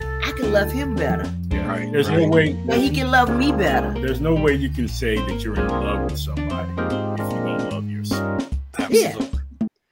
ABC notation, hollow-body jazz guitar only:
X:1
M:4/4
L:1/8
Q:"Swing" 1/4=148
K:Bbmix
V:1 name="Hollow-body jazz guitar"
z2 [F,=A,EG] z4 [_A,CD]- | [A,CD]2 [A,A] [B,B]2 [G,G] z2 | z2 [A,A] [B,B]2 [G,G] z2 | z [Cc] [B,B] [A,A] [B,B]2 z [Dd] |
[Cc] [B,B] [Cc]2 z4 | z8 |]